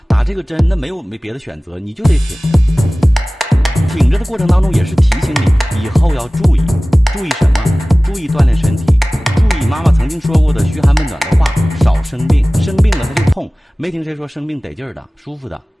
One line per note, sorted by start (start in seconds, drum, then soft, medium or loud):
0.10 kick loud
0.24 shaker soft
0.35 shaker medium
0.48 shaker soft
0.59 kick loud
0.73 shaker soft
0.83 shaker medium
0.97 shaker soft
2.04 kick loud
2.04 crash loud
2.04 high conga medium
2.04 shaker medium
2.19 shaker soft
2.30 shaker loud
2.43 high conga medium
2.43 shaker soft
2.54 kick loud
2.54 shaker medium
2.68 high conga medium
2.68 shaker soft
2.77 mid tom medium
2.77 high conga medium
2.77 low conga medium
2.77 shaker medium
2.92 shaker soft
3.03 kick loud
3.03 shaker medium
3.16 finger snap medium
3.16 shaker soft
3.27 shaker medium
3.41 finger snap medium
3.41 shaker soft
3.52 kick loud
3.52 low conga loud
3.52 shaker medium
3.65 finger snap medium
3.65 shaker soft
3.75 mid tom medium
3.75 high conga loud
3.75 shaker loud
3.90 shaker soft
4.00 kick loud
4.00 high conga medium
4.00 shaker medium
4.14 shaker soft
4.25 shaker loud
4.39 high conga medium
4.39 shaker soft
4.49 kick loud
4.49 low conga medium
4.49 shaker medium
4.63 high conga medium
4.63 shaker soft
4.74 mid tom medium
4.74 high conga medium
4.74 low conga medium
4.74 shaker medium
4.88 shaker soft
4.98 kick loud
4.98 shaker medium
5.12 finger snap medium
5.12 shaker soft
5.22 low conga loud
5.22 shaker medium
5.36 finger snap medium
5.36 mid tom medium
5.36 shaker soft
5.47 kick loud
5.47 shaker medium
5.60 finger snap medium
5.60 shaker soft
5.71 mid tom medium
5.71 shaker loud
5.85 shaker soft
5.95 kick loud
5.95 high conga loud
5.95 shaker medium
6.09 shaker soft
6.20 shaker loud
6.34 high conga medium
6.34 shaker soft
6.44 kick loud
6.44 shaker medium
6.58 high conga medium
6.58 shaker soft
6.68 mid tom medium
6.68 high conga medium
6.68 low conga medium
6.68 shaker loud
6.82 shaker soft
6.93 kick loud
6.93 shaker medium
7.07 finger snap loud
7.07 shaker soft
7.17 shaker medium
7.31 finger snap medium
7.31 shaker soft
7.41 kick loud
7.41 low conga loud
7.41 shaker medium
7.55 finger snap medium
7.55 shaker soft
7.65 mid tom medium
7.65 high conga medium
7.65 shaker loud
7.80 shaker soft
7.90 kick loud
7.90 high conga medium
7.90 shaker medium
8.04 shaker soft
8.15 shaker loud
8.28 high conga medium
8.28 shaker soft
8.39 kick loud
8.39 low conga medium
8.39 shaker medium
8.53 high conga medium
8.53 shaker soft
8.63 mid tom medium
8.63 high conga medium
8.63 low conga medium
8.63 shaker medium
8.77 shaker soft
8.88 kick loud
8.88 shaker medium
9.02 finger snap medium
9.02 shaker soft
9.12 low conga medium
9.12 shaker medium
9.26 finger snap medium
9.26 mid tom medium
9.26 shaker soft
9.37 kick loud
9.37 shaker medium
9.51 finger snap medium
9.51 shaker soft
9.61 mid tom medium
9.61 shaker loud
9.75 shaker soft
9.86 kick loud
9.86 high conga medium
9.86 shaker medium
9.99 shaker soft
10.10 shaker loud
10.24 high conga medium
10.24 shaker soft
10.34 kick loud
10.34 shaker medium
10.48 high conga medium
10.48 shaker soft
10.58 mid tom medium
10.58 high conga medium
10.58 low conga medium
10.58 shaker medium
10.73 shaker soft
10.83 kick loud
10.83 shaker medium
10.97 finger snap medium
10.97 shaker soft
11.08 shaker medium
11.22 finger snap medium
11.22 shaker soft
11.31 kick loud
11.31 low conga loud
11.31 shaker medium
11.46 finger snap medium
11.46 shaker soft
11.56 mid tom medium
11.56 high conga medium
11.56 shaker loud
11.70 shaker soft
11.81 kick loud
11.81 high conga medium
11.81 shaker medium
11.95 shaker soft
12.05 shaker loud
12.19 high conga medium
12.19 shaker soft
12.30 kick loud
12.30 low conga medium
12.30 shaker medium
12.44 high conga medium
12.44 shaker soft
12.54 mid tom medium
12.54 high conga medium
12.54 low conga medium
12.54 shaker medium
12.68 shaker soft
12.78 kick loud
12.78 shaker medium
12.92 finger snap medium
12.92 shaker soft
13.03 low conga loud
13.03 shaker medium
13.17 finger snap medium
13.17 mid tom medium
13.17 shaker soft
13.27 kick loud
13.27 shaker medium